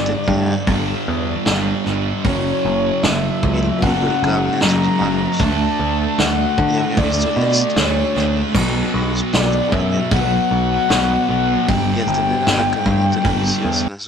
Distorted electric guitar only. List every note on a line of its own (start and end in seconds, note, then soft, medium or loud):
0.00 0.66 G2 loud
0.00 0.68 D3 medium
0.00 0.69 G3 medium
0.67 1.45 G2 loud
0.67 1.46 D3 loud
0.67 1.48 G3 loud
1.46 2.22 G2 medium
1.46 1.87 D3 medium
1.46 1.85 G3 medium
1.86 2.24 D3 medium
1.86 2.23 G3 medium
2.25 3.82 F#2 medium
2.25 3.84 C#3 loud
2.25 3.86 F#3 loud
3.83 4.60 F#2 loud
3.83 4.62 C#3 loud
3.83 4.63 F#3 loud
4.61 5.38 F#2 medium
4.61 5.02 C#3 medium
4.61 5.00 F#3 medium
5.00 5.39 C#3 medium
5.00 5.41 F#3 medium
5.40 6.96 D3 medium
5.40 6.97 A3 medium
5.40 7.00 D4 loud
6.97 7.75 D3 loud
6.97 7.76 A3 loud
6.97 7.78 D4 loud
7.76 8.52 D3 medium
7.76 8.16 A3 medium
7.76 8.14 D4 medium
8.14 8.53 A3 medium
8.14 8.56 D4 medium
8.53 10.09 B2 medium
8.53 10.12 F#3 medium
8.53 10.12 B3 loud
10.10 10.88 B2 loud
10.10 10.90 F#3 loud
10.10 10.91 B3 loud
10.89 11.66 B2 medium
10.89 11.31 F#3 medium
10.89 11.28 B3 medium
11.29 11.70 F#3 medium
11.29 11.66 B3 medium
11.68 13.23 G2 medium
11.68 13.25 D3 medium
11.68 13.26 G3 loud
13.24 13.88 G2 medium
13.24 13.88 D3 loud
13.24 13.88 G3 loud